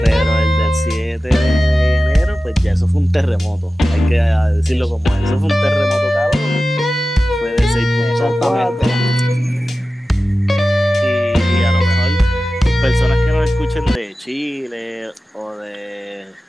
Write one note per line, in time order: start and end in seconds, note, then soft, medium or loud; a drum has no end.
0.00 0.11 A#4 medium
0.06 1.28 D#2 medium
0.06 kick medium
0.06 closed hi-hat medium
0.12 0.89 C5 medium
0.90 closed hi-hat soft
1.31 2.53 D2 medium
1.31 1.57 C3 soft
1.31 1.57 D#3 soft
1.31 1.57 A#3 soft
1.31 1.57 D4 medium
1.31 snare loud
1.31 closed hi-hat medium
1.35 2.55 D#5 medium
2.15 kick medium
2.15 closed hi-hat medium
2.56 3.79 F2 medium
2.56 kick medium
2.56 closed hi-hat medium
3.40 closed hi-hat soft
3.80 5.04 D#2 medium
3.80 4.07 C3 medium
3.80 4.07 D#3 medium
3.80 4.07 A#3 medium
3.80 4.06 D4 medium
3.80 snare loud
3.80 closed hi-hat medium
4.66 closed hi-hat soft
5.06 6.29 G2 medium
5.06 5.32 G3 medium
5.06 5.32 B3 medium
5.06 5.33 F4 medium
5.06 5.33 A#4 medium
5.06 kick loud
5.06 closed hi-hat medium
5.51 6.35 D5 loud
5.91 closed hi-hat medium
6.33 7.55 D3 medium
6.33 6.59 G3 soft
6.33 6.59 B3 soft
6.33 6.59 F4 soft
6.33 6.59 A#4 medium
6.33 6.78 C5 medium
6.33 snare medium
6.33 closed hi-hat medium
6.79 7.32 B4 medium
7.16 kick medium
7.16 closed hi-hat medium
7.32 7.57 A#4 medium
7.58 8.80 A#2 medium
7.58 kick loud
7.58 closed hi-hat medium
7.62 8.89 A#4 medium
8.42 closed hi-hat medium
8.82 10.05 B2 medium
8.82 9.10 G3 soft
8.82 9.10 B3 medium
8.82 9.10 F4 medium
8.82 9.09 A#4 medium
8.82 snare loud
8.82 closed hi-hat medium
8.89 9.26 B4 medium
9.68 closed hi-hat medium
10.10 11.32 G2 medium
10.10 kick loud
10.10 closed hi-hat medium
10.50 10.55 C#5 medium
10.59 11.40 D5 loud
10.95 closed hi-hat soft
11.35 12.57 F2 medium
11.35 11.62 G3 soft
11.35 11.61 B3 medium
11.35 11.61 F4 medium
11.35 11.61 A#4 soft
11.35 snare loud
11.35 closed hi-hat medium
11.40 11.81 C5 medium
11.81 12.66 B4 medium
12.20 kick medium
12.20 closed hi-hat soft
12.61 13.83 A#1 medium
12.61 kick loud
12.61 closed hi-hat medium
12.66 13.86 A#4 medium
13.46 closed hi-hat soft
13.86 13.95 B1 medium
13.86 13.95 G3 medium
13.86 13.95 B3 medium
13.86 13.95 F4 medium
13.86 13.95 A#4 medium
13.86 13.95 B4 medium
13.86 snare loud
13.86 closed hi-hat medium